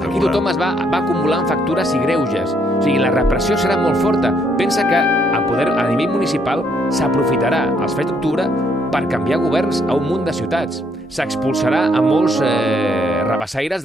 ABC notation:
X:1
M:4/4
L:1/8
Q:1/4=108
K:Fm
V:1 name="Trumpet"
B2 A2 c2 e2 | =e4 f3 z | g4 e2 d z | c B3 A2 =E2 |
F6- F z | [K:Ab] c2 A G F2 E2 |]
V:2 name="Flugelhorn"
F G A4 A2 | =E4 A4 | G6 G2 | =E4 F2 C2 |
C6- C z | [K:Ab] e8 |]
V:3 name="French horn"
C2 C4 B,2 | B,4 C4 | D6 D2 | C2 B,2 A,2 B,2 |
A,6- A, z | [K:Ab] c8 |]
V:4 name="Trombone" clef=bass
F, z A,2 A, B, C2 | G,4 A,4 | B,6 B,2 | G,4 F,2 G,2 |
F,6- F, z | [K:Ab] C E3 D C3 |]
V:5 name="Tuba" clef=bass
F,,8 | G,,4 F,,4 | B,,,8 | C,,4 D,,2 C,,2 |
F,,6- F,, z | [K:Ab] A,,8 |]